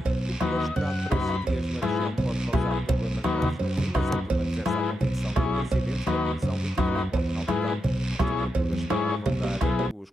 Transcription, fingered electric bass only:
X:1
M:4/4
L:1/8
Q:1/4=170
K:E
V:1 name="Fingered electric bass" clef=bass
B,,,2 D,,2 F,,2 F,,2 | E,,2 G,,2 B,,,2 B,,,2 | B,,,2 D,,2 F,,2 F,,2 | E,,2 G,,2 B,,,2 B,,,2 |
B,,,2 D,,2 F,,2 F,,2 | E,,2 G,,2 B,,,2 B,,,2 | E,,2 G,,2 B,,,2 B,,,2 |]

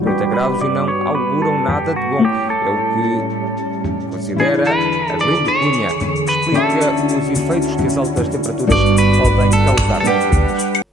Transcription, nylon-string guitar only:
X:1
M:4/4
L:1/8
Q:"Swing 16ths" 1/4=111
K:Glyd
V:1 name="Nylon-string guitar"
[G,DFB]8 | [A,EGc]8 | [E,DE^G]8 | [D,CFe]8 |
[G,DFB]4- [G,DFB] [G,DBf]3 |]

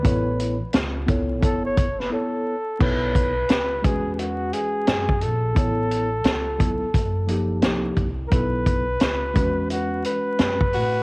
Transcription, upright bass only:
X:1
M:4/4
L:1/16
Q:"Swing 16ths" 1/4=87
K:Edor
V:1 name="Upright bass" clef=bass
A,,,3 z C,,4 F,,,4 z4 | B,,,4 C,,2 E,,4 z2 F,,2 ^A,,,2 | A,,,4 C,,3 z F,,,4 =C,,2 C,,2 | B,,,4 C,,2 E,,4 z2 F,,2 A,,2 |]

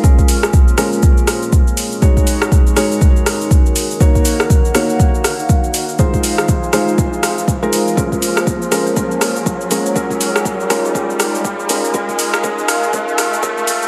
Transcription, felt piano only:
X:1
M:4/4
L:1/16
Q:"Swing 16ths" 1/4=121
K:Bbm
V:1 name="Felt piano"
[A,DFB]6 [A,DFB]8- [A,DFB]2 | [A,EGd]6 [A,EGd]8- [A,EGd]2 | [B,EGd]6 [B,EGd]8- [B,EGd]2 | [A,EFc]6 [A,EFc]6- [A,EFc] [A,EFB]3 |
[A,DFB]6 [A,DFB]2 [A,DFB]6 [A,DFB]2 | [A,DFB]6 [A,DFB]2 [A,DFB]6 [A,DFB]2 | [A,DFB]4 [A,DFB]4 [A,DFB]4 [A,DFB]4 |]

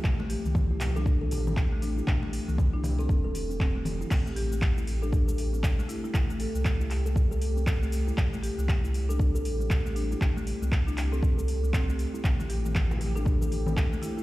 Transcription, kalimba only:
X:1
M:4/4
L:1/16
Q:"Swing 16ths" 1/4=118
K:Am
V:1 name="Kalimba"
z A, z A, z E z A z A z C z A, z E | z A, z A, z E z A z A z C z A, z E | z A, z A, z E z A z A z C z A, z E | z A, z A, z E z A z A z C z A, z E |
z A, z A, z E z A z A z C z A, z E | z A, z A, z E z A z A z C z A, z E | z A, z A, z E z A z A z C z A, z E |]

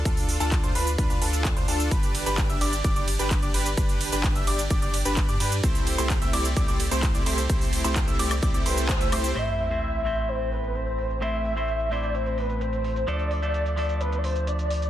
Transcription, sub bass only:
X:1
M:4/4
L:1/16
Q:1/4=129
K:Am
V:1 name="Sub bass" clef=bass
D,,3 D,,2 D,, D,,2 D,, D,, D,,3 D,, D,,2 | G,,,3 G,,,2 G,,, G,,,2 G,,, G,,,2 G,,,2 G,,, G,,,2 | G,,,3 G,,,2 G,,, G,,,2 G,,, G,,,2 G,,,2 G,, G,,2 | C,,3 C,,2 C,, C,,2 C,, C,,2 C,,2 C,, C,,2 |
C,,3 C,,2 C,, C,,2 C,, C,, C,,3 C,, C,,2 | A,,,16- | A,,,16 | D,,16 |]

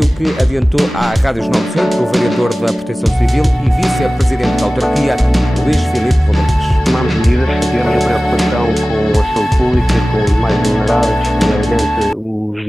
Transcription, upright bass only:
X:1
M:4/4
L:1/16
Q:"Swing 16ths" 1/4=79
K:Bdor
V:1 name="Upright bass" clef=bass
D,,8 z8 | B,,,8- B,,,3 B,,,3 E,,2 | D,,6 D,,8- D,,2 | z3 B,,,3 B,,,8 D,,2 |]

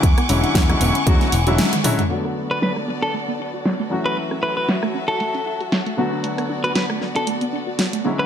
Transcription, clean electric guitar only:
X:1
M:4/4
L:1/16
Q:"Swing 16ths" 1/4=116
K:Bdor
V:1 name="Clean electric guitar"
z16 | z3 B B z2 A z6 z B | z2 B B z3 A4 z4 z | z3 B B z2 A z6 z B |]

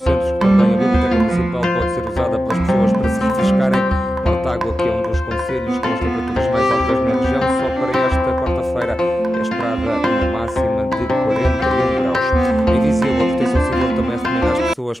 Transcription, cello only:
X:1
M:12/8
L:1/16
Q:3/8=114
K:Flyd
V:1 name="Cello"
z4 G,2 A,2 B,4 A,2 F,4 z6 | z4 F,2 G,2 A,4 A,2 G,4 z6 | z16 B,2 C2 B,4 | C2 G4 z2 B,4 C4 D2 E2 z4 |
z8 A,4 C4 D2 C2 z4 | z6 D2 E4 G4 C2 z2 B,2 A,2- | A,4 C4 B,2 D2 C2 A,3/2 C/2 B,2 C2 D2 E2 |]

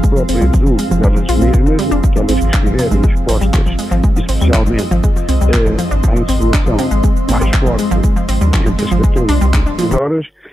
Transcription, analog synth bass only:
X:1
M:4/4
L:1/16
Q:1/4=120
K:Ab
V:1 name="Analog synth bass" clef=bass
z2 F,,, C,, z F,,, z F,,, z2 B,,, B,,, z F,,, z F,,, | z2 A,,, A,,, z A,,, z A,,, z2 A,,, A,,, z A,,, z A,,, | z2 A,,, E,, z A,,, z A,,, z2 C,, C,, z A,,, z A,,, | z2 A,,, A,,, z A,,, z A,,, z2 A,,, A,,, z A,,, z A,,, |
z2 A,,, E,, z A,,, z A,,, z2 C,, C,,2 E,,, z E,,, |]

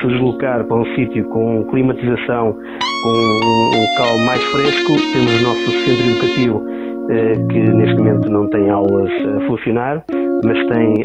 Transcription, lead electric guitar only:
X:1
M:12/8
L:1/8
Q:3/8=66
K:Bbm
V:1 name="Lead electric guitar"
z8 z d'2 b | f e A F E F4 z3 | z12 |]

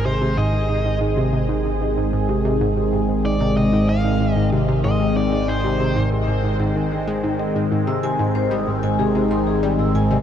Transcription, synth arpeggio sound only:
X:1
M:4/4
L:1/16
Q:1/4=94
K:Ab
V:1 name="Synth arpeggio sound" clef=bass
C, C, A,, A,, A,, A,, A,, C, C, A,, A,, A,, A,, A,, C, C, | A,, A,, A,, A,, A,, C, C, A,, A,, A,, A,, A,, C, C, A,, A,, | A,, A,, A,, C, C, A,, A,, A,, A,, A,, E, =D, A, A,, A, A,, | A,, C, C, A,, A,, G, A,, A,, C, C, A,, A,, G, A,, A,, C, |]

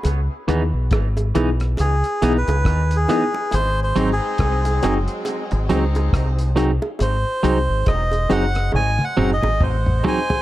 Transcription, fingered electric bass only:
X:1
M:4/4
L:1/16
Q:"Swing 16ths" 1/4=69
K:G#phr
V:1 name="Fingered electric bass" clef=bass
C,, z D,, B,,, G,,,2 B,,,2 C,, z B,,, C,, D,,2 z2 | G,,,2 G,,, z ^B,,,2 F,,, z2 G,,, C,,2 B,,,3 z | G,,, z ^B,,, G,,, E,,,2 F,,,2 G,,, z F,,, G,,, A,,,2 z2 |]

